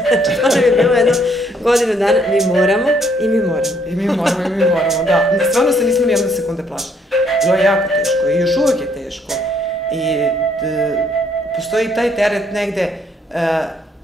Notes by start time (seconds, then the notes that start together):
0.04 D5
0.36 C5
0.50 B4, shaker
1.13 shaker
1.76 shaker
2.07 C5
2.22 E5
2.40 shaker
2.53 D5
2.85 D5
3.01 C5, shaker
3.64 shaker
4.28 shaker
4.59 C5
4.75 E5
4.90 shaker
5.06 D5
5.39 C5
5.53 B4, shaker
6.16 shaker
6.78 shaker
7.12 C5
7.26 E5
7.41 shaker
7.57 D5
7.88 D5
8.05 C5, shaker
8.66 shaker
9.29 E5, shaker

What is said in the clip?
Znači, to nam je bilo jedno godinu dana, mi moramo i mi moramo. I mi moramo, i mi moramo, da. Stvarno se nismo ni jedne sekunde plašili. Bilo je jako teško i još uvek je teško. I d, postoji taj teret negde, e,